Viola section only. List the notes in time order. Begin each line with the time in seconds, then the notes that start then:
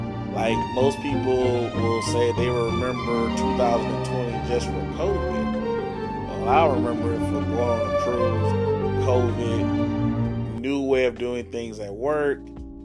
Already playing: G3 D4
0.49 A#3 D4
0.80 A#3 D4
1.12 C4 F4
1.43 C4 F4
1.74 A#3 D#4
2.05 A#3 D#4
2.37 F3 F4
2.69 F3 F4
3.00 G3 C4
4.30 G3 D4
4.96 F#3 C5
5.29 A3
5.62 A#4
5.79 G4
5.95 A4
6.26 G4
6.58 F4
6.74 D#4
6.90 D4
7.55 D5
8.18 C5
8.34 A4
8.49 A#4
8.66 A4
8.81 G4
9.12 F4
9.28 D#4
9.43 D4